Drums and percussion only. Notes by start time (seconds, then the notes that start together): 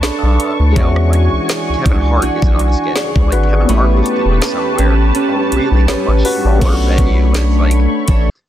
0.03 snare, closed hi-hat
0.40 closed hi-hat
0.76 kick, closed hi-hat
0.96 cross-stick
1.13 closed hi-hat
1.49 snare, closed hi-hat
1.86 kick, closed hi-hat
2.22 closed hi-hat
2.42 kick
2.59 closed hi-hat
2.96 snare, closed hi-hat
3.16 kick
3.32 closed hi-hat
3.69 closed hi-hat
4.06 closed hi-hat
4.42 snare, closed hi-hat
4.78 closed hi-hat
5.15 closed hi-hat
5.52 closed hi-hat
5.88 snare, closed hi-hat
6.25 open hi-hat
6.61 kick, closed hi-hat, crash
6.98 kick, closed hi-hat
7.34 snare, closed hi-hat
7.71 closed hi-hat
8.08 kick, closed hi-hat